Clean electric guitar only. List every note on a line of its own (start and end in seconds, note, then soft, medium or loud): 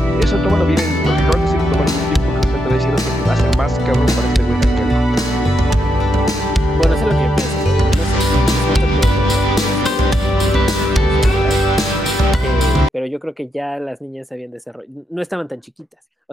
0.00 0.23 E4 medium
0.24 0.80 D4 medium
0.79 1.06 A4 medium
1.06 1.59 G4 medium
1.59 1.84 F#4 medium
8.76 9.01 G4 medium
9.03 9.86 B4 medium
9.86 10.12 C5 medium
10.12 10.55 D5 loud
10.55 10.93 B4 medium
10.97 11.25 A4 medium
11.25 11.75 G4 medium
12.35 12.89 C5 loud